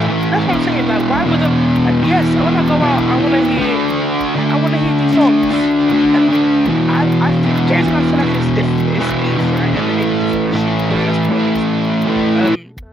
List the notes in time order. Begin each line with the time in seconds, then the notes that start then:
Already playing: A2
0.07 E3 A3
0.47 E2 B2 E3
1.24 E2 B2 E3
2.02 E2 B2 E3
2.41 B2 E3
2.80 E2 B2 E3
3.19 B2 E3
3.57 D3 A3 D4
4.35 D3 A3 D4
5.12 D3 A3 D4
5.51 A3 D4
5.89 D3 A3 D4
6.28 A3 D4
6.67 E2 B2 E3
7.44 E2 B2 E3
7.82 B2 E3
8.21 E2 B2 E3
8.98 E2 B2 E3
9.37 B2 E3
9.75 A2 E3 A3
10.52 A2 E3 A3
10.90 E3 A3
11.29 A2 E3 A3
12.06 A2 E3 A3
12.44 E3 A3